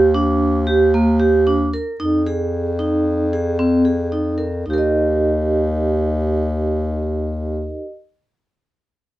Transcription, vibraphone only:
0, 0, Header, 1, 2, 480
1, 0, Start_track
1, 0, Key_signature, -3, "major"
1, 0, Tempo, 533808
1, 1795, Time_signature, 5, 2, 24, 8
1, 8265, End_track
2, 0, Start_track
2, 0, Title_t, "Vibraphone"
2, 0, Program_c, 0, 11
2, 130, Note_on_c, 0, 62, 59
2, 514, Note_off_c, 0, 62, 0
2, 602, Note_on_c, 0, 67, 53
2, 795, Note_off_c, 0, 67, 0
2, 846, Note_on_c, 0, 58, 59
2, 1037, Note_off_c, 0, 58, 0
2, 1076, Note_on_c, 0, 67, 58
2, 1270, Note_off_c, 0, 67, 0
2, 1319, Note_on_c, 0, 62, 54
2, 1512, Note_off_c, 0, 62, 0
2, 1561, Note_on_c, 0, 70, 52
2, 1752, Note_off_c, 0, 70, 0
2, 1797, Note_on_c, 0, 63, 63
2, 1989, Note_off_c, 0, 63, 0
2, 2037, Note_on_c, 0, 68, 57
2, 2423, Note_off_c, 0, 68, 0
2, 2509, Note_on_c, 0, 63, 58
2, 2899, Note_off_c, 0, 63, 0
2, 2996, Note_on_c, 0, 68, 55
2, 3189, Note_off_c, 0, 68, 0
2, 3229, Note_on_c, 0, 60, 59
2, 3425, Note_off_c, 0, 60, 0
2, 3462, Note_on_c, 0, 68, 42
2, 3661, Note_off_c, 0, 68, 0
2, 3706, Note_on_c, 0, 63, 50
2, 3904, Note_off_c, 0, 63, 0
2, 3937, Note_on_c, 0, 70, 46
2, 4139, Note_off_c, 0, 70, 0
2, 4188, Note_on_c, 0, 63, 39
2, 4227, Note_on_c, 0, 67, 37
2, 4257, Note_on_c, 0, 70, 41
2, 4298, Note_on_c, 0, 75, 41
2, 6994, Note_off_c, 0, 63, 0
2, 7033, Note_off_c, 0, 67, 0
2, 7063, Note_off_c, 0, 70, 0
2, 7104, Note_off_c, 0, 75, 0
2, 8265, End_track
0, 0, End_of_file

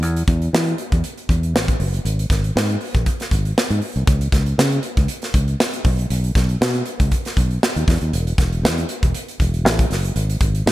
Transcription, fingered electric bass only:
0, 0, Header, 1, 2, 480
1, 0, Start_track
1, 0, Tempo, 506757
1, 24, Time_signature, 4, 2, 24, 8
1, 10145, End_track
2, 0, Start_track
2, 0, Title_t, "Fingered electric bass"
2, 0, Program_c, 0, 33
2, 22, Note_on_c, 0, 40, 95
2, 210, Note_off_c, 0, 40, 0
2, 262, Note_on_c, 0, 40, 92
2, 449, Note_off_c, 0, 40, 0
2, 504, Note_on_c, 0, 52, 87
2, 690, Note_off_c, 0, 52, 0
2, 874, Note_on_c, 0, 40, 79
2, 959, Note_off_c, 0, 40, 0
2, 1223, Note_on_c, 0, 40, 78
2, 1462, Note_off_c, 0, 40, 0
2, 1462, Note_on_c, 0, 33, 94
2, 1649, Note_off_c, 0, 33, 0
2, 1702, Note_on_c, 0, 30, 85
2, 1889, Note_off_c, 0, 30, 0
2, 1941, Note_on_c, 0, 32, 97
2, 2128, Note_off_c, 0, 32, 0
2, 2179, Note_on_c, 0, 32, 91
2, 2367, Note_off_c, 0, 32, 0
2, 2422, Note_on_c, 0, 44, 87
2, 2609, Note_off_c, 0, 44, 0
2, 2791, Note_on_c, 0, 34, 79
2, 2877, Note_off_c, 0, 34, 0
2, 3140, Note_on_c, 0, 32, 83
2, 3327, Note_off_c, 0, 32, 0
2, 3508, Note_on_c, 0, 44, 90
2, 3595, Note_off_c, 0, 44, 0
2, 3748, Note_on_c, 0, 36, 84
2, 3835, Note_off_c, 0, 36, 0
2, 3860, Note_on_c, 0, 37, 95
2, 4047, Note_off_c, 0, 37, 0
2, 4096, Note_on_c, 0, 37, 93
2, 4285, Note_off_c, 0, 37, 0
2, 4341, Note_on_c, 0, 49, 96
2, 4527, Note_off_c, 0, 49, 0
2, 4709, Note_on_c, 0, 37, 82
2, 4795, Note_off_c, 0, 37, 0
2, 5058, Note_on_c, 0, 37, 81
2, 5246, Note_off_c, 0, 37, 0
2, 5540, Note_on_c, 0, 35, 89
2, 5727, Note_off_c, 0, 35, 0
2, 5781, Note_on_c, 0, 35, 102
2, 5968, Note_off_c, 0, 35, 0
2, 6018, Note_on_c, 0, 35, 91
2, 6206, Note_off_c, 0, 35, 0
2, 6261, Note_on_c, 0, 47, 96
2, 6448, Note_off_c, 0, 47, 0
2, 6629, Note_on_c, 0, 37, 84
2, 6715, Note_off_c, 0, 37, 0
2, 6979, Note_on_c, 0, 35, 75
2, 7167, Note_off_c, 0, 35, 0
2, 7353, Note_on_c, 0, 39, 82
2, 7438, Note_off_c, 0, 39, 0
2, 7461, Note_on_c, 0, 40, 100
2, 7562, Note_off_c, 0, 40, 0
2, 7593, Note_on_c, 0, 39, 90
2, 7678, Note_off_c, 0, 39, 0
2, 7704, Note_on_c, 0, 28, 108
2, 7890, Note_off_c, 0, 28, 0
2, 7938, Note_on_c, 0, 28, 89
2, 8178, Note_on_c, 0, 40, 87
2, 8192, Note_off_c, 0, 28, 0
2, 8366, Note_off_c, 0, 40, 0
2, 8552, Note_on_c, 0, 28, 79
2, 8638, Note_off_c, 0, 28, 0
2, 8903, Note_on_c, 0, 28, 89
2, 9139, Note_off_c, 0, 28, 0
2, 9139, Note_on_c, 0, 33, 96
2, 9327, Note_off_c, 0, 33, 0
2, 9380, Note_on_c, 0, 30, 78
2, 9568, Note_off_c, 0, 30, 0
2, 9621, Note_on_c, 0, 32, 97
2, 9808, Note_off_c, 0, 32, 0
2, 9859, Note_on_c, 0, 32, 89
2, 10047, Note_off_c, 0, 32, 0
2, 10099, Note_on_c, 0, 44, 93
2, 10145, Note_off_c, 0, 44, 0
2, 10145, End_track
0, 0, End_of_file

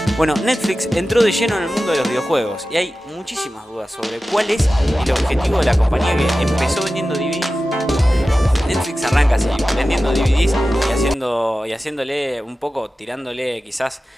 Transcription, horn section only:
0, 0, Header, 1, 2, 480
1, 0, Start_track
1, 0, Key_signature, -1, "minor"
1, 0, Tempo, 566038
1, 58, Time_signature, 4, 2, 24, 8
1, 9446, End_track
2, 0, Start_track
2, 0, Title_t, "Horn section"
2, 0, Program_c, 0, 61
2, 1259, Note_on_c, 0, 61, 77
2, 1259, Note_on_c, 0, 67, 72
2, 1260, Note_on_c, 0, 58, 75
2, 1260, Note_on_c, 0, 64, 69
2, 1260, Note_on_c, 0, 70, 82
2, 1412, Note_off_c, 0, 58, 0
2, 1412, Note_off_c, 0, 61, 0
2, 1412, Note_off_c, 0, 67, 0
2, 1412, Note_off_c, 0, 70, 0
2, 1413, Note_off_c, 0, 64, 0
2, 5100, Note_on_c, 0, 57, 76
2, 5100, Note_on_c, 0, 64, 69
2, 5100, Note_on_c, 0, 65, 71
2, 5100, Note_on_c, 0, 69, 83
2, 5101, Note_on_c, 0, 60, 73
2, 5253, Note_off_c, 0, 57, 0
2, 5253, Note_off_c, 0, 60, 0
2, 5253, Note_off_c, 0, 64, 0
2, 5253, Note_off_c, 0, 65, 0
2, 5253, Note_off_c, 0, 69, 0
2, 6536, Note_on_c, 0, 65, 81
2, 6537, Note_on_c, 0, 60, 86
2, 6537, Note_on_c, 0, 64, 78
2, 6538, Note_on_c, 0, 57, 89
2, 6538, Note_on_c, 0, 69, 96
2, 6633, Note_off_c, 0, 65, 0
2, 6634, Note_off_c, 0, 57, 0
2, 6634, Note_off_c, 0, 60, 0
2, 6634, Note_off_c, 0, 64, 0
2, 6634, Note_off_c, 0, 69, 0
2, 7412, Note_on_c, 0, 57, 85
2, 7412, Note_on_c, 0, 60, 85
2, 7412, Note_on_c, 0, 64, 78
2, 7412, Note_on_c, 0, 69, 92
2, 7413, Note_on_c, 0, 65, 76
2, 7466, Note_off_c, 0, 57, 0
2, 7466, Note_off_c, 0, 60, 0
2, 7466, Note_off_c, 0, 64, 0
2, 7466, Note_off_c, 0, 65, 0
2, 7466, Note_off_c, 0, 69, 0
2, 8937, Note_on_c, 0, 58, 76
2, 8937, Note_on_c, 0, 64, 71
2, 8937, Note_on_c, 0, 70, 82
2, 8938, Note_on_c, 0, 61, 75
2, 8938, Note_on_c, 0, 67, 70
2, 9091, Note_off_c, 0, 58, 0
2, 9091, Note_off_c, 0, 61, 0
2, 9091, Note_off_c, 0, 64, 0
2, 9091, Note_off_c, 0, 70, 0
2, 9092, Note_off_c, 0, 67, 0
2, 9446, End_track
0, 0, End_of_file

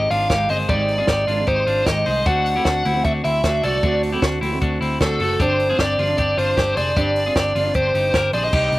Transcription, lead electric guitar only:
0, 0, Header, 1, 2, 480
1, 0, Start_track
1, 0, Tempo, 391901
1, 850, Time_signature, 4, 2, 24, 8
1, 10760, End_track
2, 0, Start_track
2, 0, Title_t, "Lead electric guitar"
2, 0, Program_c, 0, 29
2, 131, Note_on_c, 0, 77, 95
2, 577, Note_off_c, 0, 77, 0
2, 612, Note_on_c, 0, 75, 80
2, 676, Note_off_c, 0, 75, 0
2, 853, Note_on_c, 0, 74, 84
2, 1808, Note_off_c, 0, 74, 0
2, 1813, Note_on_c, 0, 72, 82
2, 2283, Note_off_c, 0, 72, 0
2, 2288, Note_on_c, 0, 75, 90
2, 2773, Note_on_c, 0, 78, 90
2, 2785, Note_off_c, 0, 75, 0
2, 3234, Note_off_c, 0, 78, 0
2, 3248, Note_on_c, 0, 78, 88
2, 3725, Note_off_c, 0, 78, 0
2, 3730, Note_on_c, 0, 76, 84
2, 3795, Note_off_c, 0, 76, 0
2, 3974, Note_on_c, 0, 76, 95
2, 4460, Note_on_c, 0, 74, 73
2, 4468, Note_off_c, 0, 76, 0
2, 4903, Note_off_c, 0, 74, 0
2, 6151, Note_on_c, 0, 69, 84
2, 6631, Note_on_c, 0, 72, 84
2, 6636, Note_off_c, 0, 69, 0
2, 7069, Note_off_c, 0, 72, 0
2, 7107, Note_on_c, 0, 74, 95
2, 7553, Note_off_c, 0, 74, 0
2, 7568, Note_on_c, 0, 74, 84
2, 7813, Note_off_c, 0, 74, 0
2, 7818, Note_on_c, 0, 72, 95
2, 8292, Note_off_c, 0, 72, 0
2, 8297, Note_on_c, 0, 74, 74
2, 8517, Note_off_c, 0, 74, 0
2, 8537, Note_on_c, 0, 74, 87
2, 9490, Note_off_c, 0, 74, 0
2, 9495, Note_on_c, 0, 72, 65
2, 10161, Note_off_c, 0, 72, 0
2, 10214, Note_on_c, 0, 74, 73
2, 10333, Note_off_c, 0, 74, 0
2, 10339, Note_on_c, 0, 75, 80
2, 10760, Note_off_c, 0, 75, 0
2, 10760, End_track
0, 0, End_of_file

